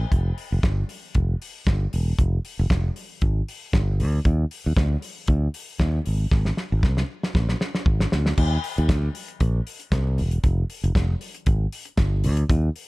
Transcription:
0.12 F1, kick, closed hi-hat
0.38 open hi-hat
0.52 F1
0.63 G1, kick, snare, closed hi-hat
0.89 open hi-hat
1.15 F1, kick, closed hi-hat
1.42 open hi-hat
1.67 G1, kick, snare, closed hi-hat
1.93 E1, open hi-hat
2.19 F1, kick, closed hi-hat
2.45 open hi-hat
2.59 F1
2.70 F1, kick, snare, closed hi-hat
2.96 open hi-hat
3.22 G#1, kick, closed hi-hat
3.48 open hi-hat
3.73 G1, kick, snare, closed hi-hat
4.00 D2, open hi-hat
4.25 D#2, kick, closed hi-hat
4.51 open hi-hat
4.66 D#2
4.77 D2, kick, snare, closed hi-hat
5.02 open hi-hat
5.28 D2, kick, closed hi-hat
5.54 open hi-hat
5.80 D#2, kick, snare, closed hi-hat
6.06 G#1, open hi-hat
6.31 G#1, kick, snare
6.45 snare
6.57 snare
6.72 G#1
6.83 C2, kick, snare
6.97 snare
7.23 snare
7.35 A#1, kick, snare
7.49 snare
7.61 snare
7.75 snare
7.86 G#1, kick
8.00 snare
8.12 D2, snare
8.26 snare
8.38 D#2, kick, crash
8.64 open hi-hat
8.78 D#2, closed hi-hat
8.89 D2, kick, snare, closed hi-hat
9.15 open hi-hat
9.28 closed hi-hat
9.40 A#1, kick, closed hi-hat
9.67 open hi-hat
9.80 closed hi-hat
9.92 C2, kick, snare, closed hi-hat
10.18 E1, open hi-hat
10.31 closed hi-hat
10.44 F1, kick, closed hi-hat
10.70 open hi-hat
10.84 F1, closed hi-hat
10.95 F1, kick, snare, closed hi-hat
11.21 open hi-hat
11.35 closed hi-hat
11.46 G#1, kick, closed hi-hat
11.72 open hi-hat
11.85 closed hi-hat
11.97 G1, kick, snare, closed hi-hat
12.24 D2, open hi-hat
12.37 closed hi-hat
12.49 D#2, kick, closed hi-hat
12.76 open hi-hat

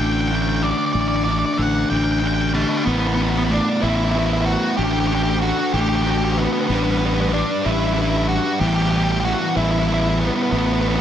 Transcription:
Already playing: D3
0.00 A1 A3 D4
0.06 G5
0.13 G5
0.21 G5
0.28 D3 A3 D4 G5
0.35 G5
0.42 G5
0.49 G5
0.56 G5
0.62 D3 A3 D4 D5
0.71 D5
0.78 D5
0.86 D5
0.93 A1 D3 A3 D4 D5
1.01 D5
1.08 D5
1.16 D5
1.24 D3 A3 D4 D5
1.31 D5
1.39 D5
1.46 D5
1.54 D5 F#5
1.58 A1 D3 A3 D4
1.90 A1 D3 A3 D4 G5
1.97 G5
2.04 G5
2.12 G5
2.20 D3 A3 D4 G5
2.27 G5
2.34 G5
2.41 G5
2.49 G5
2.54 D3 A3 B3 D4 A5
2.62 B3
2.69 B3
2.78 B3
2.84 A1 A3 B3 E4 B4
2.92 B3
3.00 B3
3.07 B3
3.14 B3 B4
3.19 B3 E4
3.29 B3
3.38 B3
3.45 B3
3.50 A3 B3 D4 E4 B4
3.81 A1 A3 B3 E4 B4
3.89 E4
3.97 E4
4.05 E4
4.11 A3 B3 E4
4.16 E4 B4
4.26 E4
4.33 E4
4.42 E4
4.46 F#4
4.77 A1 A3 D4 F#4 G4 A4
4.84 G4
4.93 G4
5.00 G4
5.07 F#4 G4 A4
5.12 D4 G4
5.23 G4
5.30 G4
5.41 A3 D4 F#4 A4
5.73 A1 A3 D4 F#4 G4 A4
5.81 G4
5.89 G4
5.95 G4
6.03 A3 D4 F#4 G4
6.07 G4 A4
6.18 G4
6.25 G4
6.32 G4
6.38 B3
6.45 B3
6.53 B3
6.61 B3
6.67 A1 G3 B3 D4 G4
6.71 B3 B4
6.84 B3
6.91 B3
6.98 B3 B4
7.02 B3 D4 G4
7.14 B3
7.21 B3
7.29 G3 B3 D4
7.33 D4 G4 B4
7.64 A1 G3 D4 E4 G4 B4
7.72 E4
7.80 E4
7.87 E4
7.94 G3 D4 E4 G4
7.98 E4 B4
8.10 E4
8.17 E4
8.24 E4
8.29 F#4
8.60 A1 E3 G3 B3 E4 G4 B4
8.68 G4
8.75 G4
8.82 G4
8.91 E4 G4 B4
8.95 B3 G4
9.04 G4
9.12 G4
9.20 G3 G4
9.24 B3 E4 F#4 B4
9.55 A1 E3 G3 B3 E4 B4
9.64 E4
9.71 E4
9.79 E4
9.88 G3 B3 E4 B4
9.94 E4
10.01 E4
10.09 E4
10.20 B3
10.27 B3
10.35 B3
10.43 B3
10.51 A1 A3 B3 E4 A4
10.58 B3
10.66 B3
10.73 B3
10.81 B3 E4 A4
10.86 B3
10.96 B3

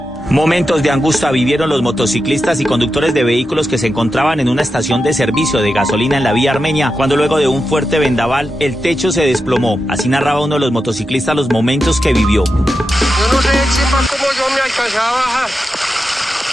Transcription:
Already playing: G3 C4 D#4 D5 G5
1.14 cross-stick
1.45 G5
2.44 cross-stick
2.65 cross-stick
3.09 cross-stick
4.60 cross-stick
4.90 D5 G5
5.34 C6
5.77 A#5
5.89 cross-stick
6.11 cross-stick
6.21 G#5
6.54 cross-stick
6.64 G5
8.05 cross-stick
8.36 G5
9.35 cross-stick
9.56 cross-stick
9.99 cross-stick
10.21 cross-stick
11.50 cross-stick
11.81 C2 C4 D4 G4 C6, snare, riser
12.03 closed hi-hat
12.15 snare
12.24 D#6
12.46 closed hi-hat
12.67 D6, snare
12.80 cross-stick
12.89 C2, closed hi-hat
13.01 cross-stick, snare
13.10 C6
13.32 snare, open hi-hat
13.45 cross-stick
13.54 A#5, snare
13.75 C2, closed hi-hat
13.97 D#6

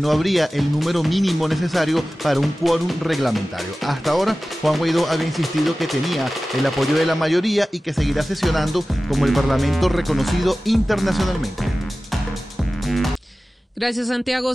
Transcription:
0.04 closed hi-hat, shaker
0.13 kick, snare, shaker
0.27 closed hi-hat
0.36 cross-stick, open hi-hat, shaker
0.50 closed hi-hat, shaker
0.59 kick, snare, shaker
0.73 closed hi-hat
0.82 snare, open hi-hat, shaker
0.96 closed hi-hat, shaker
1.05 kick, snare, shaker
1.20 closed hi-hat
1.28 snare, open hi-hat, shaker
1.43 closed hi-hat, shaker
1.51 kick, snare, shaker
1.66 closed hi-hat
1.74 snare, open hi-hat, shaker
1.89 closed hi-hat, shaker
1.97 kick, snare, shaker
2.12 closed hi-hat
2.21 snare, open hi-hat, shaker
2.35 closed hi-hat, shaker
2.44 kick, snare, shaker
2.58 closed hi-hat
2.67 snare, open hi-hat, shaker
2.81 closed hi-hat, shaker
2.90 kick, snare, shaker
3.04 closed hi-hat
3.13 snare, open hi-hat, shaker
3.27 closed hi-hat, shaker
3.36 kick, snare, shaker
3.50 closed hi-hat
3.59 snare, open hi-hat, shaker
3.73 closed hi-hat, shaker
3.82 kick, snare, shaker
3.96 closed hi-hat
4.05 snare, open hi-hat, shaker
4.20 closed hi-hat, shaker
4.28 kick, snare, shaker
4.43 snare, closed hi-hat
4.51 snare, open hi-hat, shaker
4.66 snare, closed hi-hat, shaker
4.74 kick, snare, shaker
4.89 snare, closed hi-hat
4.98 snare, open hi-hat, shaker
5.12 snare, closed hi-hat, shaker
5.21 kick, snare, shaker
5.35 snare, closed hi-hat
5.44 snare, open hi-hat, shaker
5.58 snare, closed hi-hat, shaker
5.67 kick, snare, shaker
5.81 snare, closed hi-hat
5.90 snare, open hi-hat, shaker
6.04 snare, closed hi-hat, shaker
6.13 kick, snare, shaker
6.20 snare
6.27 snare, closed hi-hat
6.32 snare
6.36 kick, snare, open hi-hat, shaker
6.43 snare
6.50 snare, closed hi-hat, shaker
6.55 snare
6.59 kick, snare, shaker
6.66 snare
6.73 snare, closed hi-hat
6.78 snare
6.82 snare, open hi-hat, shaker
6.89 snare
6.96 snare, closed hi-hat, shaker
7.01 snare
7.98 E1, kick, crash, shaker
8.12 closed hi-hat
8.21 open hi-hat, shaker
8.35 closed hi-hat, shaker
8.44 E1, kick, clap, shaker
8.58 cross-stick, closed hi-hat
8.67 open hi-hat, shaker
8.81 closed hi-hat, shaker
8.90 E1, kick, shaker
9.04 closed hi-hat
9.13 G1, open hi-hat, shaker
9.27 closed hi-hat, shaker
9.36 E2, kick, clap, shaker
9.50 cross-stick, closed hi-hat
9.59 open hi-hat, shaker
9.73 closed hi-hat, shaker
9.82 E1, kick, shaker
9.96 closed hi-hat
10.05 E1, open hi-hat, shaker
10.20 closed hi-hat, shaker
10.28 kick, clap, shaker
10.43 cross-stick, closed hi-hat
10.51 open hi-hat, shaker
10.66 closed hi-hat, shaker
10.74 kick, shaker
10.89 E1, closed hi-hat
10.98 open hi-hat, shaker
11.12 closed hi-hat, shaker
11.21 kick, clap, shaker
11.35 cross-stick, closed hi-hat
11.44 open hi-hat, shaker
11.58 E1, cross-stick, closed hi-hat, shaker
11.67 E1, kick, shaker
11.81 closed hi-hat
11.90 open hi-hat, shaker
12.04 closed hi-hat, shaker
12.13 E1, kick, clap, shaker
12.27 cross-stick, closed hi-hat
12.36 open hi-hat, shaker
12.50 closed hi-hat, shaker
12.59 E1, kick, shaker
12.73 closed hi-hat
12.82 G1, open hi-hat, shaker
12.96 closed hi-hat, shaker
13.05 E2, kick, clap, shaker

